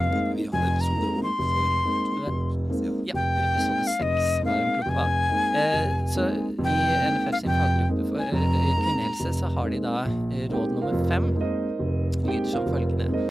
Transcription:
Already playing: flute F5
0.10 grand piano G#3 A#3 C4 D#4
0.52 grand piano F1 F2, flute G#5
0.81 flute A#5
0.96 grand piano G#3 A#3 C4 D#4
1.23 flute C6
1.39 grand piano F1
1.84 grand piano G#3 A#3 C4 D#4
2.27 grand piano F1
2.69 grand piano G#3 A#3 C4 D#4
3.13 grand piano F1, flute G5
3.56 grand piano G#3 A#3 C4 D#4
3.87 flute F5
4.00 grand piano F1, flute D#5
4.42 grand piano G#3 A#3 C4 D#4, flute F5
4.82 flute G5
4.86 grand piano F1, flute G#5
5.29 grand piano G#3 A#3 C4 D#4
5.73 grand piano F1
6.15 grand piano G#3 A#3 C4 D#4
6.58 grand piano F1 F2
6.64 flute G5
7.00 grand piano G#3 A#3 C4 D#4
7.32 flute F5
7.45 grand piano F1 F2, flute G5
7.89 grand piano G#3 A#3 C4 D#4
8.19 flute G#5
8.32 grand piano F1 F2, flute A#5
8.75 grand piano G#3 A#3 C4 D#4
9.20 grand piano F1
9.61 grand piano G#3 A#3 C4 D#4
10.05 grand piano A#1
10.49 grand piano G#3 A#3 C4 D#4
10.53 grand piano G4 G5
10.82 grand piano F4 A#4 C5 F5
10.92 grand piano F1 F2
11.35 grand piano G#3 A#3 C4 D#4
11.41 grand piano D#4 A#4 C5 D#5
11.79 grand piano F1
12.23 grand piano G#3 A#3 C4 D#4
12.28 grand piano G4 G5
12.53 grand piano F4 A#4 C5 F5
12.66 grand piano F1
13.08 grand piano G#3 A#3 C4 D#4
13.13 grand piano D#4 A#4 C5 D#5

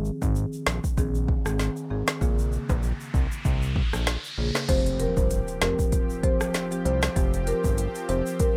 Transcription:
Already playing: analog synth bass G#1, marimba D#3 C4 G#4, riser
0.05 shaker
0.22 analog synth bass G#1, marimba D#3 C4 G#4, kick, shaker
0.36 shaker
0.53 shaker
0.67 analog synth bass A#1, cross-stick, snare, shaker
0.84 kick, shaker
0.97 analog synth bass A#1, marimba D#3 C4 G#4, kick, shaker
1.15 shaker
1.28 kick
1.46 analog synth bass G#1, marimba D#3 C4 G#4, cross-stick, shaker
1.59 snare, shaker
1.77 shaker
1.90 analog synth bass G#1, marimba D#3 C4 G#4
2.07 cross-stick, snare, shaker
2.21 analog synth bass A#1, marimba C#3 A#3 G#4, kick, shaker
2.39 shaker
2.52 shaker
2.69 analog synth bass A#1, kick, high timbale, shaker
2.83 shaker
3.00 shaker
3.14 analog synth bass C2, kick, shaker
3.32 shaker
3.45 analog synth bass C2, kick, shaker
3.62 shaker
3.76 kick
3.93 analog synth bass A#1, cross-stick, shaker
4.07 cross-stick, snare, shaker
4.24 shaker
4.38 analog synth bass A#1, marimba C#3 A#3 G#4
4.55 snare, high timbale, shaker
4.68 analog synth bass F1, marimba F3 C4 G4 C5, analog synth pad F3 C4 G4, kick, closed hi-hat, crash, impact, shaker
4.86 closed hi-hat, shaker
5.00 marimba A#4, closed hi-hat, shaker
5.17 analog synth bass G1, marimba C5, kick, shaker
5.30 closed hi-hat, shaker
5.48 closed hi-hat, shaker
5.61 analog synth bass F1, marimba F3 C4 G4 A#4, cross-stick, snare, closed hi-hat, shaker
5.79 kick, shaker
5.92 kick, closed hi-hat, shaker
6.10 shaker
6.23 marimba F3 C4 G4 C5, kick, closed hi-hat
6.41 cross-stick, shaker
6.54 snare, closed hi-hat, shaker
6.71 marimba F3 C4 G4, closed hi-hat, shaker
6.85 analog synth bass C2, marimba C5, closed hi-hat
7.02 cross-stick, snare, shaker
7.16 analog synth bass F1, marimba F3 C4 G4, kick, closed hi-hat, shaker
7.34 closed hi-hat, shaker
7.47 marimba A#4, closed hi-hat, shaker
7.64 analog synth bass G1, kick, shaker
7.78 closed hi-hat, shaker
7.95 closed hi-hat, shaker
8.09 analog synth bass F1, marimba F3 C4 G4 C5, closed hi-hat, shaker
8.26 shaker
8.39 marimba A#4, kick, closed hi-hat, shaker

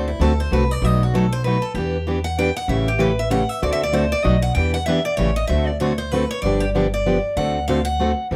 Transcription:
Already playing: upright bass D2
0.08 steel-string acoustic guitar E4
0.20 upright bass D2, steel-string acoustic guitar D3 A3 C4 F#4 A4
0.40 steel-string acoustic guitar C5
0.51 upright bass C2, steel-string acoustic guitar D3 A3 C4 F#4 A4 B4
0.71 steel-string acoustic guitar D5
0.82 upright bass B1, steel-string acoustic guitar B2 F#3 A3 D#4 F#4 D#5
1.03 steel-string acoustic guitar F#4
1.14 steel-string acoustic guitar B2 F#3 A3 D#4 F#4 A4
1.33 steel-string acoustic guitar C5
1.44 steel-string acoustic guitar B2 F#3 A3 D#4 F#4 B4
1.62 steel-string acoustic guitar A4
1.74 upright bass E2, steel-string acoustic guitar E3 B3 D4 G4
2.07 steel-string acoustic guitar E3 B3 D4 G4
2.24 steel-string acoustic guitar F#5
2.38 steel-string acoustic guitar E3 B3 D4 G4 G5
2.56 steel-string acoustic guitar F#5
2.68 upright bass A1, steel-string acoustic guitar C#3 E3 A3 C#4 G4 E5
2.88 steel-string acoustic guitar G4
2.98 steel-string acoustic guitar C#3 E3 A3 C#4 G4 B4
3.19 steel-string acoustic guitar E5
3.30 steel-string acoustic guitar C#3 E3 A3 C#4 G4 F#5
3.49 steel-string acoustic guitar E5
3.62 upright bass D2, steel-string acoustic guitar D3 A3 C4 F#4 A4 D5
3.73 steel-string acoustic guitar E5
3.83 steel-string acoustic guitar D5
3.92 steel-string acoustic guitar D3 A3 C4 F#4 A4 C5
4.12 steel-string acoustic guitar D5
4.23 upright bass B1, steel-string acoustic guitar B2 F#3 A3 D#4 F#4 D#5
4.42 steel-string acoustic guitar F#5
4.55 upright bass E2, steel-string acoustic guitar E3 B3 D4 G4 G5
4.74 steel-string acoustic guitar F#5
4.86 steel-string acoustic guitar E3 B3 D4 G4 E5
5.05 steel-string acoustic guitar D5
5.17 upright bass A1, steel-string acoustic guitar C#3 E3 A3 C#4 G4 C#5
5.36 steel-string acoustic guitar D#5
5.47 upright bass D2, steel-string acoustic guitar D3 A3 C4 F#4 A4 E5
5.67 steel-string acoustic guitar D5
5.80 steel-string acoustic guitar D3 A3 C4 F#4 A4 C#5
5.98 steel-string acoustic guitar C5
6.11 steel-string acoustic guitar D3 A3 C4 F#4 A4 B4
6.31 steel-string acoustic guitar C#5
6.42 upright bass G1, steel-string acoustic guitar D3 F3 B3 D4 G4 D5
6.60 steel-string acoustic guitar G4
6.75 steel-string acoustic guitar D3 F3 B3 D4 G4
6.94 steel-string acoustic guitar D5
7.06 steel-string acoustic guitar D3 F3 B3 D4 G4
7.37 upright bass D2, steel-string acoustic guitar D3 A3 C4 F#4 A4 F#5
7.68 steel-string acoustic guitar D3 A3 C4 F#4 A4 F5
7.85 steel-string acoustic guitar F#5
7.99 steel-string acoustic guitar D3 A3 C4 F#4 A4
8.31 upright bass A1, steel-string acoustic guitar E3 G3 C4 E4 A4

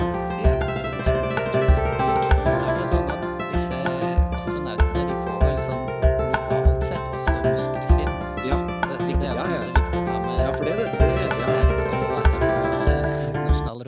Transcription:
Already playing: kora F4 A4 C5 D5
0.00 kora F3
0.14 kora G4
0.30 kora C5
0.44 kora C3, calabash thump, calabash click
0.53 kora G5
0.61 kora F5, calabash click
0.68 kora E5
0.76 kora F5
0.84 kora E5
0.93 kora D5
0.99 kora C5
1.06 kora C3 D5, calabash thump
1.15 kora C5
1.23 kora D5
1.30 kora E5
1.37 kora A#4, calabash click
1.46 kora C5
1.54 kora C3 D5
1.61 kora E5
1.68 kora G4, calabash thump, calabash click
1.77 kora A4
1.85 kora A#4
1.92 kora C5
1.99 kora C4 G4, calabash click
2.08 kora A4
2.15 kora A#4, calabash click
2.22 kora C5
2.29 kora C4, calabash thump, calabash click
2.38 kora D4
2.46 kora C3 E4
2.53 kora F4
2.60 kora D4, calabash click
2.68 kora E4
2.76 kora F4
2.84 kora G4
2.92 kora F3, calabash thump, calabash click
3.08 kora D5, calabash click
3.22 kora F4
3.39 kora E5
3.53 kora F3, calabash thump, calabash click
3.71 kora D5
3.85 kora F4, calabash click
4.01 kora F3
4.17 calabash thump
4.32 kora D5, calabash click
4.47 kora F4, calabash click
4.78 kora A4, calabash thump, calabash click
4.95 kora F3
5.09 kora G4
5.26 kora C5
5.41 kora C3, calabash thump, calabash click
5.57 kora A4
5.71 kora C4
5.88 kora A#4
6.02 kora C3, calabash thump, calabash click
6.19 kora A4
6.33 kora C4, calabash click
6.50 kora C3
6.65 calabash thump
6.81 kora A4, calabash click
6.95 kora C4, calabash click
7.13 kora G4
7.27 kora E4, calabash thump, calabash click
7.44 kora C3
7.58 kora D4
7.75 kora G4
7.89 kora F3, calabash thump, calabash click
8.07 kora D5, calabash click
8.21 kora F4
8.37 kora E5
8.52 kora F3, calabash thump, calabash click
8.68 kora D5
8.83 kora F4, calabash click
9.00 kora F3
9.14 calabash thump
9.31 kora D5, calabash click
9.45 kora F4, calabash click
9.62 kora C5
9.76 kora A4, calabash thump, calabash click
9.93 kora F3
10.07 kora G4
10.24 kora C5
10.37 kora C3, calabash thump
10.54 calabash click
10.62 kora D5
10.70 kora E5
10.78 kora F5
10.86 kora G5
10.93 kora A#4
11.00 kora C3 C5, calabash thump
11.09 kora D5
11.16 kora E5
11.24 kora C5
11.31 kora D5, calabash click
11.39 kora E5
11.47 kora C3 F5
11.54 kora D5
11.61 kora C5, calabash thump
11.70 kora A#4
11.78 kora A4, calabash click
11.85 kora C5
11.92 kora C4 A#4
12.01 kora A4
12.10 kora G4
12.17 kora A4
12.24 kora G4, calabash thump, calabash click
12.33 kora F4
12.41 kora C3 E4, calabash click
12.49 kora G4
12.56 kora F4, calabash click
12.64 kora E4
12.72 kora D4
12.80 kora E4
12.87 kora D3, calabash thump
13.03 kora E4, calabash click
13.18 calabash click
13.34 kora D3 F4
13.49 kora D4, calabash thump

